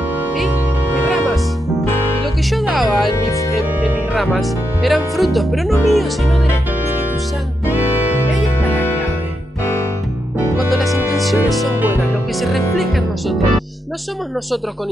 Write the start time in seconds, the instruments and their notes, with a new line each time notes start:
Already playing: upright bass D#2, saxophone section G3 C#4 F4 A#4
0.39 upright bass C2
0.73 saxophone section G3 C#4 F4 A#4
0.87 upright bass C#2
1.03 upright bass A#1
1.19 upright bass G1
1.35 upright bass D#2
1.68 grand piano F3 A#3 D#4 G4
1.83 upright bass G#1, saxophone section D#3 A#3 C4 G#4
2.32 upright bass C2
2.66 saxophone section G3 C4 D#4 A#4
2.78 upright bass A#1, saxophone section D#4 G4 B4
2.83 saxophone section A#3 C5
2.96 upright bass G#1
3.12 upright bass G1
3.28 upright bass D#2
3.60 saxophone section A#3 D#4 G4 D5
3.76 upright bass C2
3.93 upright bass A#1
4.08 upright bass G1, saxophone section G3 D4 D#4 A#4
4.24 upright bass A#1, saxophone section D#3 A#3 D4 G4, grand piano F3 A#3 D#4 G4
4.55 saxophone section C4 D#4 F#4 A4
4.74 upright bass F2
5.22 upright bass D#2, grand piano F#3 A3 C4 D#4
5.70 upright bass D2, grand piano D3 G3 C4 F4, saxophone section G3 D4 F4 A#4
6.02 saxophone section F3 A#3 D4 A4
6.17 upright bass C2, saxophone section G3 D4 F4 A#4
6.49 saxophone section C4 F4 A4 E5
6.65 upright bass A#1, saxophone section A#3 F4 G4 D5
7.15 upright bass D2
7.63 upright bass A1, grand piano D3 G3 C4 E4, saxophone section A3 E4 G4 B4
8.11 upright bass C2
8.44 saxophone section A3 E4 F#4 B4
8.59 upright bass D2, grand piano E3 A3 D4 F#4
9.07 upright bass E2
9.39 muted upright bass stroke
9.56 upright bass G2, saxophone section D3 A3 B3 G4
10.03 upright bass B1
10.35 grand piano E3 A3 D4 F#4, saxophone section F#3 B3 D4 A4
10.51 upright bass F#2, saxophone section A3 D4 F#4 B4
11.00 upright bass G2
11.31 grand piano E3 A3 D4 E4, saxophone section A3 D4 F#4 C5
11.47 upright bass A2, saxophone section G3 C4 E4 B4
11.79 saxophone section G3 C4 E4 A4
11.95 upright bass B2, saxophone section E3 A3 C4 G4
12.27 trombone section A2 C3 F#3, saxophone section E3 A3 C4 F#4, muted upright bass stroke
12.45 upright bass F#2
12.76 muted upright bass stroke
12.92 upright bass E2
13.24 grand piano G2 E3 A3 D4 F#4
13.40 upright bass G1, trombone section F#3 A3 B3 D4 F#4 A4, trumpet section B3 F#4 A4 D5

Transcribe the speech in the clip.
y mis ramas. Y lo que yo daba en, en mis ramas eran frutos, pero no míos, sino del Espíritu Santo. Y ahí está la clave. Cuando las intenciones son buenas, lo que se refleja en nosotros, no somos nosotros con